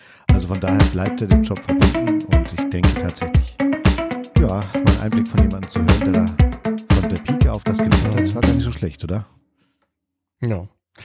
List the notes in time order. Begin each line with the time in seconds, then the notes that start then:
0.29 B3, kick, closed hi-hat
0.42 closed hi-hat
0.55 muted clean electric guitar stroke, closed hi-hat
0.68 C#4, closed hi-hat
0.80 kick, snare, clap, closed hi-hat
0.93 closed hi-hat
1.06 B3, closed hi-hat
1.19 closed hi-hat
1.31 A3, kick, closed hi-hat
1.44 closed hi-hat
1.56 muted clean electric guitar stroke, closed hi-hat
1.69 C#4, closed hi-hat
1.82 muted clean electric guitar stroke, kick, snare, clap, closed hi-hat
1.95 E4, closed hi-hat
2.07 D#4, closed hi-hat
2.20 closed hi-hat
2.33 E4, kick, closed hi-hat
2.45 muted clean electric guitar stroke, closed hi-hat
2.58 C#4, closed hi-hat
2.71 closed hi-hat
2.84 kick, snare, clap, closed hi-hat
2.96 B3, closed hi-hat
3.09 muted clean electric guitar stroke, closed hi-hat
3.22 B3, closed hi-hat
3.34 muted clean electric guitar stroke, kick, closed hi-hat
3.48 closed hi-hat
3.60 C#4, closed hi-hat
3.73 D#4, closed hi-hat
3.85 muted clean electric guitar stroke, kick, snare, clap, closed hi-hat
3.98 E4, closed hi-hat
4.11 B3, closed hi-hat
4.24 closed hi-hat
4.36 A#3, kick, closed hi-hat
4.49 closed hi-hat
4.62 muted clean electric guitar stroke, closed hi-hat
4.75 C#4, closed hi-hat
4.87 kick, snare, clap, closed hi-hat
5.00 closed hi-hat
5.12 A#3, closed hi-hat
5.26 closed hi-hat
5.38 A3, kick, closed hi-hat
5.51 closed hi-hat
5.63 muted clean electric guitar stroke, closed hi-hat
5.76 A#3, closed hi-hat
5.89 muted clean electric guitar stroke, kick, snare, clap, closed hi-hat
6.01 C#4, closed hi-hat
6.14 A3, closed hi-hat
6.27 closed hi-hat
6.39 B3, kick, closed hi-hat
6.52 muted clean electric guitar stroke, closed hi-hat
6.65 A3, closed hi-hat
6.78 closed hi-hat
6.90 kick, snare, clap, closed hi-hat
7.03 A3, closed hi-hat
7.16 muted clean electric guitar stroke, closed hi-hat
7.28 B3, closed hi-hat
7.41 muted clean electric guitar stroke, kick, closed hi-hat
7.54 closed hi-hat
7.66 A3, closed hi-hat
7.79 A3, closed hi-hat
7.92 muted clean electric guitar stroke, kick, snare, clap, closed hi-hat
8.05 B3, closed hi-hat
8.18 D#4, closed hi-hat
8.30 closed hi-hat
8.43 C#4, snare, floor tom